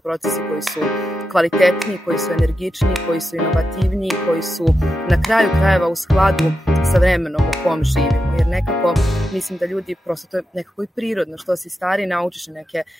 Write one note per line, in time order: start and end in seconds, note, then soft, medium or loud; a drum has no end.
0.24 0.56 G#3 medium
0.24 0.56 C4 medium
0.24 0.56 D#4 medium
0.24 0.56 G4 medium
0.67 finger snap loud
0.81 1.21 G#3 loud
0.81 1.21 C4 medium
0.81 1.21 D#4 medium
0.81 1.21 G4 loud
1.53 1.85 G#3 medium
1.53 1.85 C4 medium
1.53 1.85 D#4 medium
1.53 1.85 G4 loud
1.82 finger snap loud
2.10 2.39 G#3 medium
2.10 2.39 C4 medium
2.10 2.39 D#4 medium
2.10 2.39 G4 medium
2.39 kick loud
2.81 3.13 G#3 medium
2.81 3.13 C4 medium
2.81 3.13 D#4 medium
2.81 3.13 F4 loud
2.81 kick medium
2.96 finger snap loud
3.38 3.78 G#3 medium
3.38 3.78 C4 medium
3.38 3.78 D#4 medium
3.38 3.79 F4 loud
3.53 kick medium
3.82 kick loud
4.10 4.50 G#3 medium
4.10 4.50 C4 medium
4.10 4.50 D#4 medium
4.10 4.50 G4 medium
4.10 finger snap loud
4.67 4.88 D#2 loud
4.67 kick loud
4.81 5.13 A#3 medium
4.81 5.13 C#4 medium
4.81 5.13 D#4 medium
4.81 5.13 G4 medium
5.10 5.20 D#2 medium
5.10 kick medium
5.25 finger snap loud
5.38 5.78 A#3 loud
5.38 5.78 C#4 medium
5.38 5.78 D#4 medium
5.38 5.79 G4 loud
5.53 5.73 D#2 medium
6.10 6.31 D#2 medium
6.10 6.42 A#3 medium
6.10 6.42 C#4 medium
6.10 6.42 D#4 medium
6.10 6.42 G4 loud
6.10 kick medium
6.39 6.49 D#3 medium
6.39 finger snap loud
6.67 6.77 D#2 medium
6.67 6.96 A#3 medium
6.67 6.96 C#4 medium
6.67 6.96 D#4 medium
6.67 6.96 G4 medium
6.82 6.96 F1 medium
6.96 7.16 A#1 loud
6.96 kick loud
7.38 7.49 A#1 medium
7.38 7.70 A#3 medium
7.38 7.70 C#4 medium
7.38 7.70 F4 medium
7.38 7.71 G#4 loud
7.38 kick loud
7.53 finger snap loud
7.82 8.02 C2 medium
7.96 8.35 A#3 medium
7.96 8.35 C#4 medium
7.96 8.36 F4 medium
7.96 8.36 A#4 loud
8.11 kick medium
8.24 8.35 C#2 medium
8.39 8.65 G#5 medium
8.39 kick loud
8.53 8.63 G#1 medium
8.67 8.96 A#3 medium
8.67 8.96 C#4 medium
8.67 8.96 F4 medium
8.67 8.96 G#4 medium
8.67 8.94 F5 medium
8.96 9.22 G#1 loud
8.96 9.23 G#3 medium
8.96 9.23 C4 medium
8.96 9.22 D#4 medium
8.96 9.23 G4 medium
8.96 kick loud
8.96 crash medium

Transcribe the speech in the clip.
procesi koji su kvalitetni, koji su energični, koji su inovativni, koji su na kraju krajeva u skladu sa vremenom u kom živimo, jer nekako mislim da ljudi, prosto to je nekako i prirodno, što si stari, naučiš neke